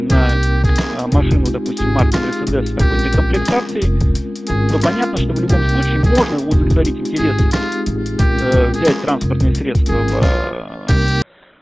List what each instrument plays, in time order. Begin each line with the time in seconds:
Already playing: vibraphone G#3 C4 C#4 F4 A#4
0.08 upright bass C2, vibraphone A#3 C4 D#4 A#4 G5, muted trumpet G4, kick, closed hi-hat
0.29 closed hi-hat
0.43 closed hi-hat
0.64 muted trumpet G#4, kick, closed hi-hat
0.76 cross-stick, snare, closed hi-hat
0.99 closed hi-hat
1.12 upright bass F1, vibraphone G#3 C4 D#4 F4 G4, kick, closed hi-hat
1.31 kick, closed hi-hat
1.46 closed hi-hat
1.66 closed hi-hat
1.77 upright bass G#1, vibraphone G#3 C4 D#4 F4 G4, muted trumpet G#4, closed hi-hat
1.99 kick, closed hi-hat
2.11 vibraphone G#3 C4 D#4 F4 G#4, muted trumpet F4, cross-stick, snare, closed hi-hat
2.33 closed hi-hat
2.47 upright bass A1, closed hi-hat
2.66 closed hi-hat
2.79 upright bass A#1, vibraphone G#3 C4 C#4 F4 A#4, muted trumpet G4, kick, closed hi-hat
2.99 closed hi-hat
3.13 kick, closed hi-hat
3.34 muted trumpet G#4, closed hi-hat
3.45 cross-stick, snare, closed hi-hat
3.69 closed hi-hat
3.82 upright bass F1, closed hi-hat
4.01 kick, closed hi-hat
4.15 closed hi-hat
4.35 closed hi-hat
4.47 upright bass G#1, vibraphone G#3 C4 C#4 F4 A#4, muted trumpet G#4, closed hi-hat
4.69 snare, closed hi-hat
4.81 vibraphone G#3 C4 C#4 F4 A#4, muted trumpet F4, cross-stick, snare, closed hi-hat
5.02 closed hi-hat
5.17 upright bass B1, closed hi-hat
5.36 closed hi-hat
5.48 upright bass C2, vibraphone A#3 C4 D#4 A#4 G5, muted trumpet G4, kick, closed hi-hat
5.69 closed hi-hat
5.83 closed hi-hat
6.03 muted trumpet G#4, kick, closed hi-hat
6.15 cross-stick, snare, closed hi-hat
6.38 closed hi-hat
6.51 upright bass F1, vibraphone G#3 C4 D#4 F4 G4, kick, closed hi-hat
6.70 kick, closed hi-hat
6.85 closed hi-hat
7.05 closed hi-hat
7.16 upright bass G#1, vibraphone G#3 C4 D#4 F4 G4, muted trumpet G#4, closed hi-hat
7.38 kick, closed hi-hat
7.50 vibraphone G#3 C4 D#4 F4 G#4, muted trumpet F4, cross-stick, snare, closed hi-hat
7.72 closed hi-hat
7.86 upright bass A1, closed hi-hat
8.06 closed hi-hat
8.18 upright bass A#1, vibraphone G#3 C4 C#4 F4 A#4, muted trumpet G4, kick, closed hi-hat
8.38 closed hi-hat
8.52 kick, closed hi-hat
8.74 muted trumpet G#4, closed hi-hat
8.85 cross-stick, snare, closed hi-hat
9.08 closed hi-hat
9.21 upright bass F1, closed hi-hat
9.40 kick, closed hi-hat
9.55 closed hi-hat
9.75 kick, closed hi-hat
9.86 upright bass G#1, vibraphone G#3 C4 C#4 F4 A#4, muted trumpet G#4, closed hi-hat
10.08 snare, closed hi-hat
10.21 muted trumpet F4, kick, snare
10.87 upright bass C2, vibraphone A#3 C4 D#4 A#4 G5, muted trumpet G4, kick, closed hi-hat, crash
11.08 closed hi-hat